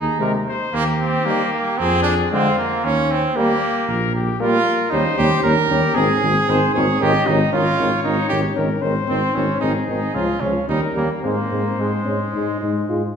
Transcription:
Already playing: tuba D#2, trumpet D#4 G#4
0.19 trombone C3, french horn G#3, trumpet A#4
0.47 trumpet C5
0.72 tuba D#2, trumpet A#3 G4
1.00 trumpet C4
1.26 trombone D#3, french horn G3, trumpet A#3
1.53 trumpet A#3
1.78 tuba F2, trumpet C4 G#4
2.03 trumpet D4
2.32 trombone D3, french horn G#3, trumpet C4 F4
2.59 trumpet A#3
2.84 tuba D#2, trumpet C#4
3.12 trumpet C4
3.35 trombone G3, french horn A#3, trumpet A#3 G4
3.88 tuba A#1, trumpet A#4
4.16 trumpet G4
4.40 trombone G3, french horn A#3, trumpet F4 A#4
4.91 tuba D#2, trombone G3, french horn C#4, trumpet D#4 C5
5.18 tuba D#2, trombone G3, french horn C#4, trumpet G4
5.44 tuba D#2, trombone G3, french horn C#4, trumpet A#4
5.70 tuba D#2, trombone G3, french horn C#4, trumpet G4
5.95 tuba G#1, trombone D#3, french horn C4, trumpet G#4
6.21 tuba G#1, trombone D#3, french horn C4
6.48 tuba G#1, trombone D#3, french horn C4, trumpet C5
6.74 tuba G#1, trombone D#3, french horn C4, trumpet G#4 C#5
7.00 tuba G#1, trombone D#3, french horn C#4, trumpet G4 D#5
7.26 tuba G#1, trombone D#3, french horn C#4, trumpet D#4
7.52 tuba G#1, trombone D#3, french horn C#4, trumpet F4 C#5
7.77 tuba G#1, trombone D#3, french horn C#4
8.04 tuba G#1, trombone D#3, french horn C#4, trumpet D#4
8.29 tuba G#1, trombone D#3, french horn C#4, trumpet G4
8.56 tuba G#1, trombone D#3, french horn C#4, trumpet A#4
8.81 tuba G#1, trombone D#3, french horn C#4, trumpet C5
9.08 tuba G#1, trombone D#3, french horn C4, trumpet C4
9.34 tuba G#1, trombone D#3, french horn C4, trumpet C#4
9.60 tuba G#1, trombone D#3, french horn C4, trumpet D#4 G#4
9.86 tuba G#1, trombone D#3, french horn C4, trumpet D#4
10.14 tuba C#2, trombone F3, french horn C#4, trumpet F4
10.40 tuba C#2, trombone F3, french horn C#4, trumpet C#4
10.67 tuba D#2, trombone G3, french horn C#4, trumpet D#4 A#4
10.94 tuba D#2, trombone G3, trumpet A#3, french horn C#4
11.22 tuba G#2, trombone G#3, trumpet A#3 C5, french horn C4
11.50 tuba G#2, trombone G#3, french horn C4
11.77 tuba G#2, trombone G#3, trumpet G#3, french horn C4
12.05 tuba G#2, trombone G#3, french horn C#4
12.33 tuba G#2, trombone G#3, french horn D#4
12.61 tuba G#2, trombone G#3, french horn D#4
12.89 tuba G#2, trombone G#3, french horn F4

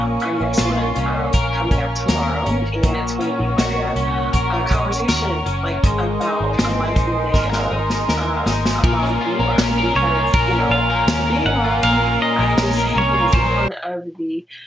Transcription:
Already playing: fingered electric bass A#1, clean electric guitar A#2 C#4 F4 A#4, flute section A#4 F5 G#5 C#6
0.20 clean electric guitar C#4, closed hi-hat
0.41 fingered electric bass A#1
0.58 fingered electric bass A#1, clean electric guitar F4, snare, closed hi-hat
0.96 fingered electric bass C2, clean electric guitar C#4, closed hi-hat
1.33 fingered electric bass A#1, clean electric guitar A#4, kick, closed hi-hat
1.71 fingered electric bass A#1, clean electric guitar C#4, kick, closed hi-hat
2.08 fingered electric bass D#2, clean electric guitar A#4, snare, closed hi-hat
2.46 fingered electric bass G#1, clean electric guitar C#4, closed hi-hat
2.82 fingered electric bass A#1, clean electric guitar A#2, flute section C#5 F#5 C#6, kick, closed hi-hat
3.20 clean electric guitar C#4, closed hi-hat
3.40 fingered electric bass A#1
3.58 fingered electric bass A#1, clean electric guitar F#4, snare, closed hi-hat
3.96 fingered electric bass C2, clean electric guitar C#4, closed hi-hat
4.33 fingered electric bass A#1, clean electric guitar A#4, kick, closed hi-hat
4.71 fingered electric bass A#1, clean electric guitar C#4, kick, closed hi-hat
5.08 fingered electric bass D#2, clean electric guitar A#4, snare, closed hi-hat
5.46 fingered electric bass F#1, clean electric guitar C#4, closed hi-hat
5.82 fingered electric bass G#1, clean electric guitar G#3, flute section A#4 D#5 G#5 C6, kick, closed hi-hat
6.21 clean electric guitar D#4, closed hi-hat
6.40 fingered electric bass G#1
6.58 fingered electric bass G#1, clean electric guitar C4, snare, closed hi-hat
6.95 fingered electric bass A#1, clean electric guitar D#4, kick, closed hi-hat
7.34 fingered electric bass G#1, clean electric guitar A#4, kick, snare
7.52 snare
7.71 fingered electric bass G#1, clean electric guitar D#4
7.90 snare
8.09 fingered electric bass D#2, clean electric guitar A#4, snare
8.46 fingered electric bass G#1, clean electric guitar D#4, snare
8.66 snare
8.81 fingered electric bass A#1, clean electric guitar A#2 A#4, flute section A#4, kick, ride
9.02 clean electric guitar C#4
9.21 clean electric guitar F4
9.39 fingered electric bass A#1, clean electric guitar A#4
9.58 fingered electric bass A#1, clean electric guitar C#4, snare, ride, tambourine
9.78 clean electric guitar A#4
9.95 fingered electric bass C2, clean electric guitar C#4, pedal steel guitar C#5
10.15 clean electric guitar F4
10.33 fingered electric bass A#1, clean electric guitar A#2 A#4, pedal steel guitar A#4, kick, ride
10.52 clean electric guitar C#4
10.69 fingered electric bass A#1, clean electric guitar F4, pedal steel guitar F5
10.90 clean electric guitar A#4
11.07 fingered electric bass D#2, clean electric guitar C#4, snare, ride, tambourine
11.27 clean electric guitar A#4
11.45 fingered electric bass G#1, clean electric guitar C#4, pedal steel guitar F#5
11.64 clean electric guitar F4
11.83 fingered electric bass A#1, clean electric guitar A#2 A#4, pedal steel guitar F5, ride
12.01 clean electric guitar C#4
12.20 clean electric guitar F4, pedal steel guitar D#5
12.39 fingered electric bass A#1, clean electric guitar A#4
12.58 clean electric guitar C#4, snare, ride, tambourine
12.76 clean electric guitar A#4
12.95 fingered electric bass C2, clean electric guitar C#4, pedal steel guitar C#5
13.13 clean electric guitar F4
13.32 fingered electric bass A#1, clean electric guitar A#2 A#4, pedal steel guitar C5, kick, ride
13.51 clean electric guitar C#4

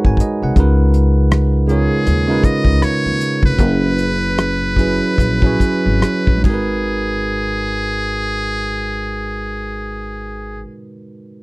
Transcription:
Already playing: tine electric piano G#3 D#4 F#4 G#4 A#4 B4 C#5 F#5 G#5 A#5 B5
0.05 upright bass G#1, tine electric piano G#5, kick
0.17 tine electric piano D#5, kick, closed hi-hat
0.42 upright bass C2, tine electric piano F#5
0.56 upright bass C#2, tine electric piano C#3 G#3 D#4 F4 A#4 B4, kick, closed hi-hat
0.94 closed hi-hat
1.31 cross-stick, closed hi-hat
1.67 tine electric piano C#3 G#3 D#4 F4 A#4, muted trumpet G#4, closed hi-hat
1.71 tine electric piano C#5
2.07 upright bass D#2, closed hi-hat
2.27 tine electric piano C#3 G#3 D#4 F4 A#4
2.31 tine electric piano B4
2.44 muted trumpet D#5, kick, closed hi-hat
2.65 upright bass C#2, kick
2.82 muted trumpet C#5, cross-stick, closed hi-hat
3.06 upright bass D#2
3.21 closed hi-hat
3.43 upright bass F1, muted trumpet B4, kick
3.57 upright bass F#1, tine electric piano F#3 C#4 E4 G#4, kick, closed hi-hat
3.61 tine electric piano A#4
3.68 tine electric piano B4
3.98 closed hi-hat
4.38 cross-stick, closed hi-hat
4.76 tine electric piano F#3 C#4 E4 G#4, kick, closed hi-hat
4.81 tine electric piano B4
5.18 upright bass A#1, kick, closed hi-hat
5.42 tine electric piano F#3 C#4 E4 G#4, kick
5.47 tine electric piano C#5
5.60 kick, closed hi-hat
5.86 upright bass G#1
6.02 muted upright bass stroke, cross-stick, closed hi-hat
6.27 upright bass A#1, kick
6.37 tine electric piano G#3
6.41 upright bass G#1, tine electric piano D#4, kick, ride
6.45 tine electric piano F#4, muted trumpet G#4
6.50 tine electric piano A#4
6.54 tine electric piano B4

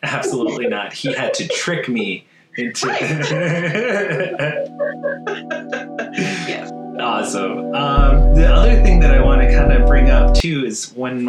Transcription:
1.21 ambient pad E4
1.59 ambient pad B4
2.13 ambient pad F#5
2.50 ambient pad D5
3.59 ambient pad G5
7.97 analog synth bass E1
9.24 analog synth bass E1
9.67 analog synth bass E1

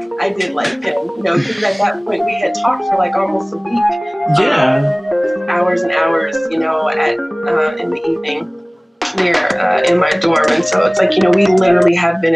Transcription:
0.00 synth arpeggio sound F4
0.11 synth arpeggio sound A#4
0.23 synth arpeggio sound G#4
0.36 synth arpeggio sound G#3
0.48 synth arpeggio sound C#4
0.60 synth arpeggio sound A#3
0.72 synth arpeggio sound C4
0.85 synth arpeggio sound A#4
0.97 synth arpeggio sound A#4
1.09 synth arpeggio sound A#4
1.21 synth arpeggio sound G#3
1.33 synth arpeggio sound G#3
1.46 synth arpeggio sound C4
1.58 synth arpeggio sound G#3
1.70 synth arpeggio sound G3
1.82 synth arpeggio sound G#3
1.94 synth arpeggio sound F4
2.06 synth arpeggio sound G#4
2.19 synth arpeggio sound G4, soft synth lead F5
2.31 synth arpeggio sound G3
2.43 synth arpeggio sound D#4
2.55 synth arpeggio sound G#3
2.67 synth arpeggio sound C4, soft synth lead G5
2.80 synth arpeggio sound G#4
2.92 synth arpeggio sound G3
3.04 synth arpeggio sound G3
3.16 synth arpeggio sound F4
3.28 synth arpeggio sound D#4
3.40 synth arpeggio sound G3
3.53 synth arpeggio sound G3
3.65 synth arpeggio sound G3, soft synth lead G#5
3.77 synth arpeggio sound G#3
3.89 synth arpeggio sound F4, soft synth lead F5
4.01 synth arpeggio sound G#4
4.14 synth arpeggio sound G4
4.26 synth arpeggio sound G3
4.38 synth arpeggio sound D#4, soft synth lead D#5
4.50 synth arpeggio sound G#3
4.62 synth arpeggio sound C4
4.75 synth arpeggio sound G#4
4.87 synth arpeggio sound G3
4.99 synth arpeggio sound G3
5.11 synth arpeggio sound F4, soft synth lead C5
5.23 synth arpeggio sound D#4
5.36 synth arpeggio sound G3
5.48 synth arpeggio sound G3
5.60 synth arpeggio sound G#3, soft synth lead C#5
5.72 synth arpeggio sound A#3
5.85 synth arpeggio sound F4
5.97 synth arpeggio sound A#4
6.09 synth arpeggio sound G#4
6.21 synth arpeggio sound G#3
6.33 synth arpeggio sound C#4, soft synth lead C5
6.45 synth arpeggio sound A#3
6.57 synth arpeggio sound C4, soft synth lead A#4
6.70 synth arpeggio sound A#4
6.82 synth arpeggio sound G#3
6.94 synth arpeggio sound G#3
7.06 synth arpeggio sound F4
7.19 synth arpeggio sound C#4
7.31 synth arpeggio sound G#3
7.43 synth arpeggio sound G#3
7.55 synth arpeggio sound G#3
7.67 synth arpeggio sound A#3
7.80 synth arpeggio sound F4
7.92 synth arpeggio sound A#4
8.04 synth arpeggio sound G#4
8.16 synth arpeggio sound G#3
8.28 synth arpeggio sound C#4
8.41 synth arpeggio sound A#3
9.02 snare
9.18 snare
9.34 snare
9.50 synth arpeggio sound G3, soft synth lead C5, kick, closed hi-hat
9.62 synth arpeggio sound A#3
9.75 synth arpeggio sound G4
9.87 synth arpeggio sound C5, closed hi-hat
9.99 synth arpeggio sound A#4, soft synth lead C#5
10.11 synth arpeggio sound G3, finger snap, closed hi-hat
10.24 synth arpeggio sound D#4, kick
10.36 synth arpeggio sound A#3, closed hi-hat
10.44 closed hi-hat
10.48 synth arpeggio sound C4, soft synth lead D#5, finger snap, kick, snare
10.52 closed hi-hat
10.60 synth arpeggio sound C5
10.72 synth arpeggio sound G3, finger snap, closed hi-hat
10.85 synth arpeggio sound G3
10.97 synth arpeggio sound G4, closed hi-hat
11.09 synth arpeggio sound D#4
11.21 synth arpeggio sound G3, kick
11.33 synth arpeggio sound G3, finger snap
11.45 synth arpeggio sound G3, soft synth lead F5, kick
11.58 synth arpeggio sound A#3, closed hi-hat
11.70 synth arpeggio sound G4, soft synth lead D#5
11.82 synth arpeggio sound C5, closed hi-hat

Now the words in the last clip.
i did like him you know because at that point we had talked for like almost a week. Yeah. Um, just hours and hours you know at uh, in the evening there uh, in my dorm, and so it's like you know we literally have been